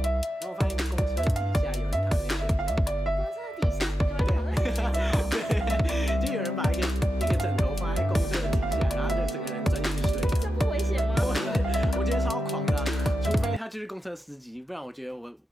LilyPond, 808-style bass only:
\new Staff \with { instrumentName = "808-style bass" } { \clef bass \time 4/4 \key c \major \tempo 4 = 159 c,8 r4 c,4 c,8 e,16 g,8. | g,,4 g,8 g,,4 g,,8 d,16 g,,8.~ | g,,8 r4 g,,4 g,,8 g,,16 d,8. | c,4. c,8 r8 c,8. c,8.~ |
c,8 r4 c,4 c,8 e,16 g,8. | g,,4 g,8 g,,4 g,,8 d,16 g,,8.~ | g,,8 r4 g,,4 g,,8 g,,16 d,8. | c,4. c,8 r8 c,8. c,8.~ |
c,8 r4 c,4 c,8 e,16 g,8. | }